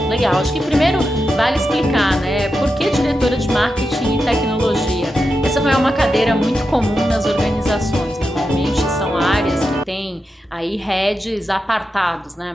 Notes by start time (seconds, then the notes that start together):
Already playing: D2 E4 A4
0.17 B4, low conga, shekere
0.32 D3 A4, snare, high conga, low agogo
0.45 kick, shekere
0.60 snare, high conga
0.72 C#2 C#4 F#4, snare, high conga, low conga, low agogo, shekere
0.87 A4, shekere
1.00 B3 A4, kick, snare, shekere
1.15 D2 A3, snare
1.28 F#3 D5, snare, high conga, low agogo, shekere
1.55 D5, kick, low conga, shekere
1.70 B4, snare, high conga, low agogo
1.83 D2 C#4 A4, low conga, shekere
1.97 muted clean electric guitar stroke, snare, shekere
2.10 G1 D4, kick, snare, low agogo, shekere
2.26 A4
2.38 G4, snare, low conga, shekere
2.53 G2 D5, snare, high conga, low agogo
2.66 kick, shekere
2.81 D5, snare, high conga
2.93 E1 C#4 B4, snare, high conga, low conga, low agogo, shekere
3.08 shekere
3.20 B3 G4, kick, snare, shekere
3.36 G1 A3
3.49 B4, muted steel-string acoustic guitar stroke, snare, high conga, low agogo, shekere
3.77 G4, kick, low conga, shekere
3.91 snare, high conga, low agogo
4.04 G1 C#4 A4, low conga, shekere
4.19 B4, snare, shekere
4.32 A1 E4 A4, kick, snare, low agogo, shekere
4.60 B4, low conga, shekere
4.74 A2 A4, snare, high conga, low agogo
4.88 kick, shekere
5.02 snare, high conga
5.15 F#1 C#4 F#4, snare, high conga, low conga, low agogo, shekere
5.31 A4, shekere
5.43 B3 A4, kick, snare, shekere
5.58 A1 A3, snare
5.72 B3 C#5, snare, high conga, low agogo, shekere
5.99 C#5, kick, low conga, shekere
6.13 B4, snare, high conga, low agogo
6.27 A1 C#4 A4, low conga
6.41 B4, snare, shekere
6.54 G1, muted steel-string acoustic guitar stroke, kick, snare, low agogo, shekere
6.69 muted clean electric guitar stroke
6.82 G4, low conga, shekere
6.97 G2 D5, snare, high conga, low agogo, shekere
7.10 kick, shekere
7.24 D5, snare, high conga
7.38 E1 C#4 B4, snare, high conga, low conga, low agogo, shekere
7.66 B3 G4, kick, snare, shekere
7.81 G1 A3
7.93 B3 B4, snare, low agogo, shekere
8.09 shekere
8.21 G4, kick, low conga, shekere
8.36 snare, high conga, low agogo
8.49 C#2 C#4 A4, low conga, shekere
8.64 B4, snare
8.77 D2 A2 D3 A3 D4 E4 A4, kick, snare, low agogo, shekere
8.93 shekere
9.05 A2 E3 C#4 E4 B4
9.19 A1 A4, snare, low agogo
9.33 kick, shekere
9.47 D2, snare
9.61 B2 D3 B3 C#4 D4 F#4, snare, low conga, low agogo, shekere
9.75 A4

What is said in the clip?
Legal. Acho que primeiro vale explicar, né? Por que diretora de marketing e tecnologia? Essa não é uma cadeira muito comum nas organizações. Normalmente são áreas que têm aí heads apartados, né?